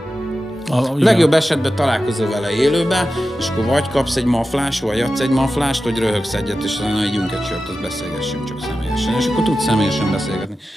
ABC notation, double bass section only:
X:1
M:2/4
L:1/8
Q:1/4=127
K:Amix
V:1 name="Double bass section" clef=bass
A,,,2 A,,, z | D,,2 G,,,2 | A,,,2 A,,,2 | [K:Bm] E,,,2 F,,,2 |
B,,,3 z | C,,2 B,,,2 | _B,,, G,,, B,,, D,, | B,,,4 |
D,,4 | [K:D] B,,,2 C,,2 | D,,4 |]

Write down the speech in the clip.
A, igen. Legjobb esetben találkozol vele élőben, és akkor vagy kapsz egy maflás, vagy adsz egy maflást, vagy röhögsz egyet, és aztán ígyunk egy sört, az beszélgessünk csak személyesen. És akkor tudsz személyesen beszélgetni.